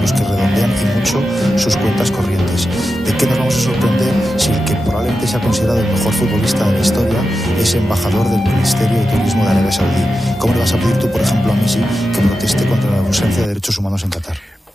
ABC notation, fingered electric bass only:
X:1
M:4/4
L:1/8
Q:1/4=89
K:Cm
V:1 name="Fingered electric bass" clef=bass
C,,, C,,,2 B,,, C,,, C,,, C,,, F,,, | E,,, E,,,2 C,,, E,,, E,,, E,,, A,,, | E,,, E,,,2 C,,, E,,, E,,, F,,,2 | C,,, C,,,2 B,,, C,,, C,,, C,,, F,,, |
C,,, C,,,2 B,,, C,,, C,,, C,,, F,,, |]